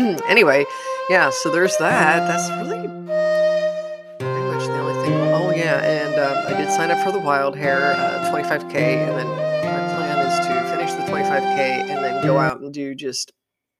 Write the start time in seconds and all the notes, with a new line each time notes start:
Already playing: G3 G4 A#4 D#5 G5
0.16 A#4
0.46 C5
1.34 C5
1.64 D#5
1.85 G5
1.90 F3
1.95 F5
3.08 D#5
4.20 C3 C5
4.51 A#4
4.59 C5
4.66 A#4
4.81 C5
5.06 D#3 D#5
5.10 D#5
5.65 D#5
6.08 D#5
6.23 F5
6.48 G3
6.53 G5
7.64 F3 F5
7.93 C4
8.22 F4 F5
8.77 D#3 D#5
9.08 C5
9.38 D#5
9.63 F3 F5
9.67 F5
9.93 C4
10.23 F4
10.51 G4
10.81 G5
11.07 G3 G5
11.12 G5
11.96 F5
12.22 D#3 D#5